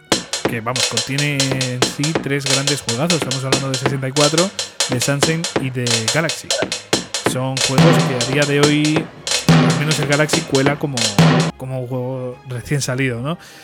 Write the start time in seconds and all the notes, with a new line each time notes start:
0.12 kick, closed hi-hat
0.33 closed hi-hat
0.45 kick
0.76 closed hi-hat
0.80 closed hi-hat
0.83 closed hi-hat
0.97 closed hi-hat
1.18 closed hi-hat
1.40 closed hi-hat
1.51 kick
1.61 closed hi-hat
1.82 kick, closed hi-hat
2.04 closed hi-hat
2.15 kick
2.46 closed hi-hat
2.50 closed hi-hat
2.53 closed hi-hat
2.67 closed hi-hat
2.89 closed hi-hat
3.10 closed hi-hat
3.22 kick
3.31 closed hi-hat
3.52 kick, closed hi-hat
3.74 closed hi-hat
3.86 kick
4.16 closed hi-hat
4.20 closed hi-hat
4.24 closed hi-hat
4.38 closed hi-hat
4.59 closed hi-hat
4.80 closed hi-hat
4.92 kick
5.02 closed hi-hat
5.23 kick, closed hi-hat
5.44 closed hi-hat
5.56 kick
5.87 closed hi-hat
5.91 closed hi-hat
5.94 closed hi-hat
6.08 closed hi-hat
6.29 closed hi-hat
6.51 closed hi-hat
6.62 kick
6.72 closed hi-hat
6.93 kick, closed hi-hat
7.14 closed hi-hat
7.26 kick
7.57 closed hi-hat
7.61 closed hi-hat
7.64 closed hi-hat
7.78 snare, closed hi-hat
7.99 closed hi-hat
8.21 closed hi-hat
8.33 kick
8.42 closed hi-hat
8.63 kick, closed hi-hat
8.85 closed hi-hat
8.96 kick
9.27 closed hi-hat
9.31 closed hi-hat
9.34 closed hi-hat
9.49 snare, closed hi-hat
9.70 closed hi-hat
9.91 closed hi-hat
10.03 kick
10.12 closed hi-hat
10.33 kick, closed hi-hat
10.55 closed hi-hat
10.66 kick
10.97 closed hi-hat
11.01 closed hi-hat
11.04 closed hi-hat
11.19 snare, closed hi-hat
11.40 closed hi-hat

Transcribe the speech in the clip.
que vamos, contiene en sí tres grandes juegazos. Estamos hablando de 64, de Sunshine y de Galaxy. Son juegos que a día de hoy, al menos el Galaxy cuela como, como un juego recién salido, ¿no?